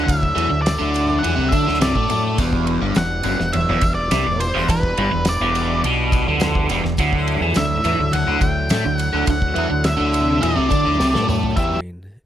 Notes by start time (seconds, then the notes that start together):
Already playing: F#3 A3 D4 E4
0.04 D3 E5
0.08 D2, kick, ride, tambourine
0.23 kick
0.36 E2 E3, ride, tambourine
0.50 D2 D3
0.62 D5
0.66 snare, ride, tambourine
0.79 D2 D3
0.94 ride, tambourine
1.19 F#5
1.24 E2 E3, ride, tambourine
1.36 C2 C3
1.49 E5, kick, tambourine
1.53 D3 D4, ride
1.67 D2 D3, snare
1.81 C2 C3 D5, snare, ride, tambourine
1.95 A2 A3, kick
2.10 A2 A3, ride, tambourine
2.38 E1 E2 G3 B3, kick, ride, tambourine
2.53 kick
2.67 ride
2.82 G1 G2
2.95 E1 E2 F#5, snare, ride, tambourine
3.23 F#1 F#2, ride, tambourine
3.40 E1 E2, snare
3.53 E1 E2 E5, ride
3.69 E1 E2
3.81 E1 E2, kick, ride, tambourine
3.95 D5
4.11 C2 C3, snare, ride, tambourine
4.26 E1 E2
4.40 C5, ride, tambourine
4.55 E1 E2
4.68 E1 E2 B4, kick, ride, tambourine
4.83 kick
4.97 G1 G2, ride
5.11 E1 E2
5.25 D5, snare, ride, tambourine
5.41 E1 E2
5.55 ride, tambourine
5.83 B1 B2, ride
6.12 kick, ride, tambourine
6.28 D2 D3
6.40 snare, ride, tambourine
6.55 kick
6.69 E1 E2, ride, tambourine
6.84 E1 E2, snare
6.97 D2 D3 F#3 A3 D4 E4, kick, ride, tambourine
7.13 kick
7.28 ride
7.41 E2 E3
7.54 D2 D3 E5, snare, ride, tambourine
7.84 E2 E3, ride, tambourine
8.00 D2 D3
8.13 D2 D3 F#5, ride
8.27 D2 D3
8.41 D2 D3 G5, kick, ride, tambourine
8.69 A2 A3, snare, ride, tambourine
8.84 D2 D3
8.97 F#5, ride, tambourine
9.13 D2 D3
9.26 D2 D3, kick, ride, tambourine
9.30 F#5
9.42 kick
9.55 E2 E3, ride, tambourine
9.70 D2 D3
9.84 E5, snare, ride, tambourine
9.97 D2 D3
10.13 ride, tambourine
10.42 E2 E3 D5, ride, tambourine
10.56 C2 C3
10.69 D3 D4, kick, ride, tambourine
10.84 D2 D3
10.99 C2 C3, snare, tambourine
11.13 A2 A3, snare
11.27 A2 A3, mid tom, tambourine
11.43 floor tom
11.56 E2 E3 B3 E4 G4 D5 E5 B5, kick, closed hi-hat, tambourine